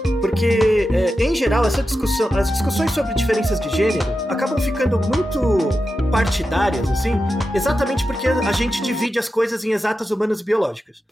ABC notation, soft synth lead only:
X:1
M:4/4
L:1/16
Q:"Swing 16ths" 1/4=106
K:Cm
V:1 name="Soft synth lead"
B12 z2 b2 | g4 f4 e8 | d2 e12 z2 | g3 a4- a b6 b2 |]